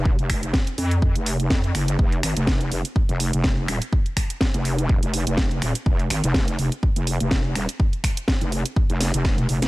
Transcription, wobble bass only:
X:1
M:4/4
L:1/16
Q:"Swing 16ths" 1/4=124
K:Fphr
V:1 name="Wobble bass" clef=bass
F,,, F,,,3 z2 F,,3 F,,,3 F,,2 G,,,2 | F,,,2 A,,, F,,,3 F,,, z2 F,,,2 F,,,3 E,,, z | z4 z F,,,4 F,,,2 F,,,3 E,,, z | F,,,2 A,,, F,,,3 F,,, z2 F,,,2 F,,,3 E,,, z |
z4 z F,,,2 z2 F,,,2 F,,,3 F,,, F,,, |]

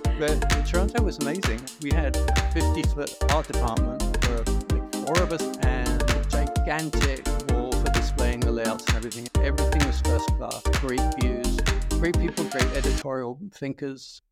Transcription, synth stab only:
X:1
M:4/4
L:1/16
Q:"Swing 16ths" 1/4=129
K:Gm
V:1 name="Synth stab"
[B,DFA] z [B,DFG] z [B,DFA] z [B,DFA] z [B,DFA] z [B,DFA] z4 z | [EGBd]2 [EGBd] z [EGBd] z [EGBd]4- [EGBd] [EGBd] z2 [EGBd] z | [_A,CEG] z [A,CEF] z [A,CEG] z [A,CEG] z [A,CEG] z [A,CEG] z [A,CEG] z [A,CEG] z | [B,DFA]2 [B,DFA] z [B,DFA] z [B,DFA]4- [B,DFA] [B,DFA] z2 [B,DFA] z |
[B,DFA] z [B,DFG] z [B,DFA] z [B,DFA] z [B,DFA] z [B,DFA] z4 z | [EGBd]2 [EGBd] z [EGBd] z [EGBd]4- [EGBd] [EGBd] z2 [EGBd] z | [_A,CEG] z [A,CEF] z [A,CEG] z [A,CEG] z [A,CEG] z [A,CEG] z [A,CEG] z [A,CEG] z |]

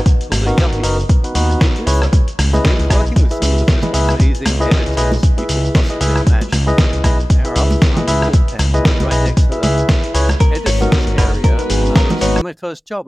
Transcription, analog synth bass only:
X:1
M:4/4
L:1/16
Q:"Swing 16ths" 1/4=116
K:C#dor
V:1 name="Analog synth bass" clef=bass
z2 G,,, z2 G,,, F,,, z3 D,, z3 C,, z | z2 C,, z2 C,, B,,, z3 C,, z3 C,, z | z2 C,, z2 C,, B,,, z3 C,, z3 C,, z | z2 C,, z2 C,, B,,, z3 C,, z3 C,, z |
z2 C,, z2 C,, B,,, z3 C,, z3 C,, z | z2 G,,, z2 G,,, F,,, z3 G,,, z3 G,,, z |]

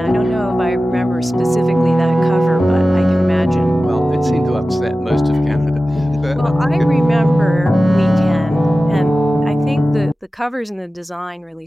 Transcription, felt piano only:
X:1
M:6/8
L:1/8
Q:3/8=47
K:Bdor
V:1 name="Felt piano" clef=bass
[B,,,B,,] F, B,, F, B,, F, | [F,,,F,,] F, B,, F, B,, F, | [D,,D,] D, D, D, D, D, | [A,,,A,,] D, D, D, D, D, |]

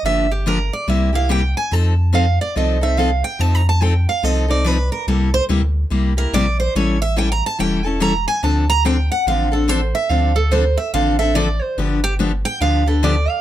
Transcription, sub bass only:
X:1
M:4/4
L:1/8
Q:"Swing" 1/4=143
K:Cmix
V:1 name="Sub bass" clef=bass
G,,,4 C,,4 | F,,4 C,,4 | F,,4 C,,4 | C,,2 D,,2 C,,2 B,,,2 |
A,,,4 E,,,4 | D,,4 A,,,4 | D,,4 A,,,4 | G,,,4 D,,4 |]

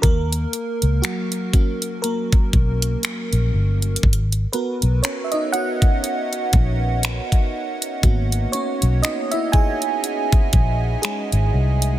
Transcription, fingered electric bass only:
X:1
M:4/4
L:1/16
Q:"Swing 16ths" 1/4=60
K:G#m
V:1 name="Fingered electric bass" clef=bass
D,,2 z C,, z6 B,,,2 z A,,, =G,,,2 | G,,,2 z B,,, z6 A,,,3 z3 | G,,,2 z B,,, z6 A,,,2 z G,,, ^B,,,2 |]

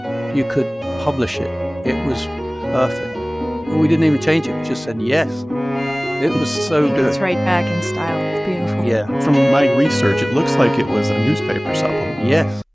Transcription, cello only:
X:1
M:7/8
L:1/8
Q:1/4=116
K:G#dor
V:1 name="Cello" clef=bass
A,,3 E,,2 E,,2 | D,,3 A,,2 D,,2 | G,,3 D,2 G,,2 | C,3 G,,2 C,2 |
G,,3 D,2 G,,2 | C,3 G,,2 C,2 | G,,3 D,2 G,,2 |]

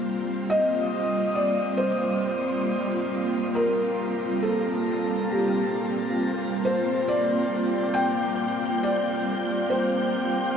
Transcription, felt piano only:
X:1
M:4/4
L:1/8
Q:1/4=68
K:Gm
V:1 name="Felt piano"
z e2 d c4 | B2 A2 G3 c | d2 g2 d2 c2 |]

